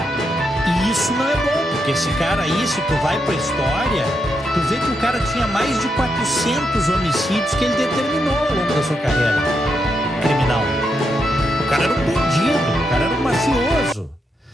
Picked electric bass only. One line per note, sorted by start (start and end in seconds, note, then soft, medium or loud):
0.00 0.17 C#2 loud
0.19 0.37 E2 medium
0.38 0.56 C#2 medium
0.76 0.85 C#2 medium
0.97 1.15 F#2 medium
1.35 1.56 G2 medium
1.54 1.72 E2 medium
1.74 1.92 G2 medium
1.93 2.11 E2 medium
2.31 2.40 E2 medium
2.50 2.68 E2 medium
2.89 3.11 D2 medium
3.09 3.27 C#2 medium
3.29 3.46 D2 medium
3.48 3.65 C#2 medium
3.85 3.95 C#2 medium
4.06 4.14 D2 medium
4.24 4.64 C#2 medium
4.63 4.81 F#1 medium
4.84 5.01 C#2 medium
5.02 5.20 F#1 medium
5.39 5.49 F#1 medium
5.60 5.78 B1 medium
5.98 6.19 E2 medium
6.17 6.35 C#2 loud
6.36 6.55 E2 medium
6.55 6.74 C#2 medium
6.95 7.04 C#2 medium
7.14 7.32 F#2 medium
7.52 7.74 G2 medium
7.72 7.90 E2 medium
7.92 8.10 G2 medium
8.12 8.29 E2 medium
8.49 8.58 E2 medium
8.68 8.86 D#2 loud
9.08 9.26 D2 medium
9.36 9.54 D2 medium
9.56 9.74 D2 medium
9.75 9.93 F#2 medium
10.04 10.22 A1 medium
10.23 10.41 A1 loud
10.43 10.61 C#2 medium
10.62 10.80 C#2 medium
10.92 11.00 C#3 medium
11.10 11.19 C#3 medium
11.30 11.57 C#2 medium
11.59 11.77 C#2 medium
11.78 11.87 C#2 medium
11.97 12.06 E2 loud
12.16 12.34 E2 medium
12.46 12.64 E2 loud
12.65 12.83 E2 medium
12.83 13.02 G2 loud
13.12 13.30 B1 medium
13.32 13.50 B1 loud
13.51 13.69 F#2 medium
13.70 13.88 G2 loud